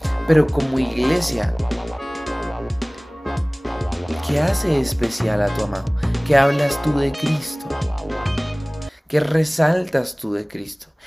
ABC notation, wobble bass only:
X:1
M:4/4
L:1/16
Q:"Swing 16ths" 1/4=108
K:Bbm
V:1 name="Wobble bass" clef=bass
B,,,3 z2 B,,,6 B,,,3 z2 | B,,,3 z4 D,, z2 B,,, F,,2 E,,3 | B,,,3 z12 z | B,,,3 z4 D,, A,,,3 z4 z |]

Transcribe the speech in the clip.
pero como iglesia ¿Qué hace especial a tu amado? ¿Qué hablas tú de Cristo? ¿Qué resaltas tú de Cristo?